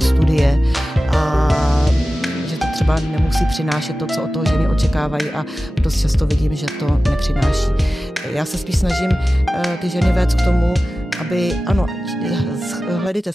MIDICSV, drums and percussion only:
0, 0, Header, 1, 2, 480
1, 0, Start_track
1, 0, Tempo, 740741
1, 971, Time_signature, 4, 2, 24, 8
1, 8467, End_track
2, 0, Start_track
2, 0, Title_t, "Drums"
2, 6, Note_on_c, 9, 42, 66
2, 70, Note_off_c, 9, 42, 0
2, 142, Note_on_c, 9, 36, 86
2, 207, Note_off_c, 9, 36, 0
2, 247, Note_on_c, 9, 42, 62
2, 250, Note_on_c, 9, 36, 97
2, 312, Note_off_c, 9, 42, 0
2, 314, Note_off_c, 9, 36, 0
2, 489, Note_on_c, 9, 39, 101
2, 490, Note_on_c, 9, 42, 64
2, 554, Note_off_c, 9, 39, 0
2, 555, Note_off_c, 9, 42, 0
2, 622, Note_on_c, 9, 36, 89
2, 687, Note_off_c, 9, 36, 0
2, 732, Note_on_c, 9, 36, 87
2, 732, Note_on_c, 9, 46, 69
2, 797, Note_off_c, 9, 36, 0
2, 797, Note_off_c, 9, 46, 0
2, 971, Note_on_c, 9, 36, 111
2, 972, Note_on_c, 9, 42, 66
2, 1036, Note_off_c, 9, 36, 0
2, 1037, Note_off_c, 9, 42, 0
2, 1211, Note_on_c, 9, 36, 83
2, 1213, Note_on_c, 9, 42, 58
2, 1276, Note_off_c, 9, 36, 0
2, 1278, Note_off_c, 9, 42, 0
2, 1450, Note_on_c, 9, 26, 110
2, 1450, Note_on_c, 9, 42, 62
2, 1515, Note_off_c, 9, 26, 0
2, 1515, Note_off_c, 9, 42, 0
2, 1693, Note_on_c, 9, 42, 57
2, 1758, Note_off_c, 9, 42, 0
2, 1822, Note_on_c, 9, 36, 88
2, 1887, Note_off_c, 9, 36, 0
2, 1925, Note_on_c, 9, 42, 65
2, 1990, Note_off_c, 9, 42, 0
2, 2062, Note_on_c, 9, 36, 83
2, 2126, Note_off_c, 9, 36, 0
2, 2166, Note_on_c, 9, 42, 57
2, 2231, Note_off_c, 9, 42, 0
2, 2408, Note_on_c, 9, 26, 102
2, 2409, Note_on_c, 9, 42, 62
2, 2473, Note_off_c, 9, 26, 0
2, 2474, Note_off_c, 9, 42, 0
2, 2651, Note_on_c, 9, 42, 58
2, 2716, Note_off_c, 9, 42, 0
2, 2890, Note_on_c, 9, 36, 110
2, 2890, Note_on_c, 9, 42, 66
2, 2955, Note_off_c, 9, 36, 0
2, 2955, Note_off_c, 9, 42, 0
2, 3130, Note_on_c, 9, 36, 86
2, 3132, Note_on_c, 9, 42, 61
2, 3195, Note_off_c, 9, 36, 0
2, 3197, Note_off_c, 9, 42, 0
2, 3369, Note_on_c, 9, 26, 105
2, 3369, Note_on_c, 9, 42, 64
2, 3433, Note_off_c, 9, 26, 0
2, 3433, Note_off_c, 9, 42, 0
2, 3612, Note_on_c, 9, 42, 55
2, 3677, Note_off_c, 9, 42, 0
2, 3742, Note_on_c, 9, 36, 94
2, 3807, Note_off_c, 9, 36, 0
2, 3845, Note_on_c, 9, 42, 62
2, 3910, Note_off_c, 9, 42, 0
2, 3981, Note_on_c, 9, 36, 81
2, 4046, Note_off_c, 9, 36, 0
2, 4086, Note_on_c, 9, 42, 57
2, 4089, Note_on_c, 9, 36, 88
2, 4150, Note_off_c, 9, 42, 0
2, 4153, Note_off_c, 9, 36, 0
2, 4328, Note_on_c, 9, 26, 94
2, 4329, Note_on_c, 9, 42, 60
2, 4392, Note_off_c, 9, 26, 0
2, 4393, Note_off_c, 9, 42, 0
2, 4462, Note_on_c, 9, 36, 84
2, 4526, Note_off_c, 9, 36, 0
2, 4570, Note_on_c, 9, 42, 57
2, 4572, Note_on_c, 9, 36, 84
2, 4635, Note_off_c, 9, 42, 0
2, 4636, Note_off_c, 9, 36, 0
2, 4811, Note_on_c, 9, 36, 110
2, 4811, Note_on_c, 9, 42, 71
2, 4875, Note_off_c, 9, 36, 0
2, 4876, Note_off_c, 9, 42, 0
2, 5050, Note_on_c, 9, 36, 90
2, 5052, Note_on_c, 9, 42, 61
2, 5115, Note_off_c, 9, 36, 0
2, 5117, Note_off_c, 9, 42, 0
2, 5289, Note_on_c, 9, 26, 113
2, 5289, Note_on_c, 9, 42, 65
2, 5354, Note_off_c, 9, 26, 0
2, 5354, Note_off_c, 9, 42, 0
2, 5532, Note_on_c, 9, 42, 59
2, 5597, Note_off_c, 9, 42, 0
2, 5662, Note_on_c, 9, 36, 90
2, 5727, Note_off_c, 9, 36, 0
2, 5765, Note_on_c, 9, 42, 62
2, 5829, Note_off_c, 9, 42, 0
2, 5901, Note_on_c, 9, 36, 90
2, 5966, Note_off_c, 9, 36, 0
2, 6006, Note_on_c, 9, 42, 59
2, 6070, Note_off_c, 9, 42, 0
2, 6248, Note_on_c, 9, 26, 94
2, 6249, Note_on_c, 9, 42, 64
2, 6312, Note_off_c, 9, 26, 0
2, 6313, Note_off_c, 9, 42, 0
2, 6490, Note_on_c, 9, 36, 102
2, 6490, Note_on_c, 9, 42, 58
2, 6555, Note_off_c, 9, 36, 0
2, 6555, Note_off_c, 9, 42, 0
2, 6730, Note_on_c, 9, 42, 66
2, 6795, Note_off_c, 9, 42, 0
2, 6970, Note_on_c, 9, 36, 86
2, 6971, Note_on_c, 9, 42, 64
2, 7035, Note_off_c, 9, 36, 0
2, 7036, Note_off_c, 9, 42, 0
2, 7209, Note_on_c, 9, 26, 115
2, 7209, Note_on_c, 9, 42, 67
2, 7273, Note_off_c, 9, 26, 0
2, 7273, Note_off_c, 9, 42, 0
2, 7451, Note_on_c, 9, 42, 59
2, 7516, Note_off_c, 9, 42, 0
2, 7581, Note_on_c, 9, 36, 94
2, 7646, Note_off_c, 9, 36, 0
2, 8467, End_track
0, 0, End_of_file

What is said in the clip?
studie a mm, že to třeba nemusí přinášet to, co od toho ženy očekávají a dost často vidím, že to nepřináší. Já se spíš snažím e, ty ženy vést k tomu, aby, ano, hledejte